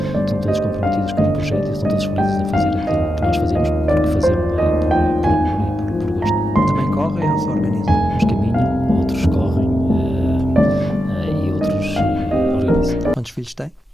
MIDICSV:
0, 0, Header, 1, 2, 480
1, 0, Start_track
1, 0, Tempo, 682594
1, 1792, Time_signature, 4, 2, 24, 8
1, 3228, Tempo, 663717
1, 7068, Tempo, 692042
1, 8508, Tempo, 725514
1, 9278, End_track
2, 0, Start_track
2, 0, Title_t, "Grand piano"
2, 0, Program_c, 0, 0
2, 0, Note_on_c, 0, 31, 37
2, 0, Note_on_c, 0, 72, 55
2, 8, Control_c, 0, 64, 127
2, 102, Note_on_c, 0, 74, 46
2, 105, Note_off_c, 0, 72, 0
2, 111, Note_on_c, 0, 43, 32
2, 337, Note_on_c, 0, 75, 50
2, 345, Note_on_c, 0, 55, 29
2, 347, Note_off_c, 0, 74, 0
2, 499, Note_off_c, 0, 43, 0
2, 583, Note_on_c, 0, 77, 58
2, 588, Note_off_c, 0, 75, 0
2, 590, Note_on_c, 0, 43, 30
2, 739, Note_off_c, 0, 55, 0
2, 797, Note_off_c, 0, 31, 0
2, 825, Note_on_c, 0, 75, 53
2, 833, Note_off_c, 0, 77, 0
2, 833, Note_on_c, 0, 31, 37
2, 851, Control_c, 0, 64, 0
2, 960, Control_c, 0, 64, 127
2, 981, Note_off_c, 0, 43, 0
2, 1069, Note_on_c, 0, 74, 50
2, 1072, Note_off_c, 0, 75, 0
2, 1077, Note_on_c, 0, 55, 28
2, 1301, Note_on_c, 0, 75, 55
2, 1309, Note_on_c, 0, 43, 32
2, 1310, Note_off_c, 0, 74, 0
2, 1456, Note_off_c, 0, 55, 0
2, 1534, Note_on_c, 0, 79, 58
2, 1545, Note_off_c, 0, 75, 0
2, 1545, Note_on_c, 0, 55, 33
2, 1693, Note_off_c, 0, 43, 0
2, 1762, Note_off_c, 0, 31, 0
2, 1782, Note_on_c, 0, 77, 66
2, 1784, Note_off_c, 0, 79, 0
2, 1789, Note_off_c, 0, 55, 0
2, 1790, Note_on_c, 0, 32, 44
2, 1805, Control_c, 0, 64, 0
2, 1932, Control_c, 0, 64, 127
2, 2019, Note_on_c, 0, 75, 60
2, 2030, Note_off_c, 0, 77, 0
2, 2030, Note_on_c, 0, 39, 34
2, 2266, Note_off_c, 0, 75, 0
2, 2268, Note_on_c, 0, 77, 55
2, 2277, Note_on_c, 0, 53, 30
2, 2414, Note_off_c, 0, 39, 0
2, 2498, Note_on_c, 0, 75, 54
2, 2503, Note_on_c, 0, 39, 33
2, 2507, Note_off_c, 0, 77, 0
2, 2654, Note_off_c, 0, 53, 0
2, 2718, Note_off_c, 0, 32, 0
2, 2730, Note_on_c, 0, 74, 63
2, 2741, Note_off_c, 0, 75, 0
2, 2742, Note_on_c, 0, 32, 41
2, 2886, Note_off_c, 0, 39, 0
2, 2976, Note_on_c, 0, 72, 55
2, 2978, Note_off_c, 0, 74, 0
2, 2987, Note_on_c, 0, 53, 34
2, 3221, Note_on_c, 0, 75, 63
2, 3222, Note_off_c, 0, 72, 0
2, 3229, Note_on_c, 0, 39, 37
2, 3374, Note_off_c, 0, 53, 0
2, 3459, Note_on_c, 0, 79, 67
2, 3467, Note_off_c, 0, 75, 0
2, 3469, Note_on_c, 0, 53, 33
2, 3615, Note_off_c, 0, 39, 0
2, 3678, Note_off_c, 0, 32, 0
2, 3697, Note_on_c, 0, 80, 64
2, 3703, Note_on_c, 0, 32, 43
2, 3704, Note_off_c, 0, 79, 0
2, 3709, Note_off_c, 0, 53, 0
2, 3721, Control_c, 0, 64, 0
2, 3835, Control_c, 0, 64, 127
2, 3942, Note_on_c, 0, 44, 34
2, 4185, Note_on_c, 0, 53, 34
2, 4323, Note_off_c, 0, 44, 0
2, 4408, Note_on_c, 0, 82, 63
2, 4414, Note_off_c, 0, 80, 0
2, 4419, Note_on_c, 0, 44, 32
2, 4562, Note_off_c, 0, 53, 0
2, 4626, Note_off_c, 0, 32, 0
2, 4649, Note_on_c, 0, 84, 67
2, 4651, Note_off_c, 0, 82, 0
2, 4656, Note_on_c, 0, 31, 46
2, 4657, Note_off_c, 0, 44, 0
2, 4671, Control_c, 0, 64, 0
2, 4777, Control_c, 0, 64, 127
2, 4890, Note_on_c, 0, 43, 30
2, 5128, Note_on_c, 0, 82, 59
2, 5131, Note_off_c, 0, 84, 0
2, 5137, Note_on_c, 0, 51, 35
2, 5274, Note_off_c, 0, 43, 0
2, 5372, Note_on_c, 0, 43, 31
2, 5516, Note_off_c, 0, 51, 0
2, 5582, Note_off_c, 0, 31, 0
2, 5604, Note_on_c, 0, 80, 70
2, 5608, Note_off_c, 0, 82, 0
2, 5608, Note_on_c, 0, 29, 43
2, 5611, Note_off_c, 0, 43, 0
2, 5625, Control_c, 0, 64, 0
2, 5748, Control_c, 0, 64, 127
2, 5853, Note_on_c, 0, 36, 34
2, 6087, Note_on_c, 0, 77, 51
2, 6095, Note_off_c, 0, 80, 0
2, 6099, Note_on_c, 0, 48, 32
2, 6245, Note_off_c, 0, 36, 0
2, 6340, Note_on_c, 0, 36, 33
2, 6489, Note_off_c, 0, 48, 0
2, 6554, Note_off_c, 0, 29, 0
2, 6585, Note_on_c, 0, 29, 42
2, 6728, Note_off_c, 0, 36, 0
2, 6827, Note_on_c, 0, 48, 34
2, 7067, Note_on_c, 0, 36, 33
2, 7206, Note_off_c, 0, 48, 0
2, 7295, Note_off_c, 0, 77, 0
2, 7300, Note_on_c, 0, 48, 33
2, 7443, Note_off_c, 0, 36, 0
2, 7511, Note_off_c, 0, 29, 0
2, 7525, Note_on_c, 0, 74, 70
2, 7536, Note_on_c, 0, 31, 43
2, 7538, Note_off_c, 0, 48, 0
2, 7549, Control_c, 0, 64, 0
2, 7672, Control_c, 0, 64, 127
2, 7779, Note_on_c, 0, 43, 31
2, 8023, Note_on_c, 0, 51, 31
2, 8165, Note_off_c, 0, 43, 0
2, 8254, Note_on_c, 0, 75, 53
2, 8255, Note_off_c, 0, 74, 0
2, 8261, Note_on_c, 0, 43, 31
2, 8409, Note_off_c, 0, 51, 0
2, 8476, Note_off_c, 0, 31, 0
2, 8499, Note_on_c, 0, 77, 63
2, 8501, Note_off_c, 0, 75, 0
2, 8504, Note_off_c, 0, 43, 0
2, 8508, Note_on_c, 0, 32, 41
2, 8516, Control_c, 0, 64, 0
2, 8613, Control_c, 0, 64, 127
2, 8730, Note_on_c, 0, 75, 56
2, 8736, Note_off_c, 0, 77, 0
2, 8742, Note_on_c, 0, 60, 28
2, 8743, Note_on_c, 0, 67, 32
2, 8956, Note_off_c, 0, 60, 0
2, 8957, Note_off_c, 0, 67, 0
2, 8966, Note_off_c, 0, 32, 0
2, 8974, Note_off_c, 0, 75, 0
2, 8974, Note_on_c, 0, 70, 54
2, 8983, Note_on_c, 0, 34, 39
2, 8992, Control_c, 0, 64, 0
2, 9094, Control_c, 0, 64, 127
2, 9220, Note_on_c, 0, 74, 56
2, 9222, Note_off_c, 0, 70, 0
2, 9227, Note_on_c, 0, 59, 31
2, 9228, Note_on_c, 0, 68, 33
2, 9278, Note_off_c, 0, 34, 0
2, 9278, Note_off_c, 0, 59, 0
2, 9278, Note_off_c, 0, 68, 0
2, 9278, Note_off_c, 0, 74, 0
2, 9278, End_track
0, 0, End_of_file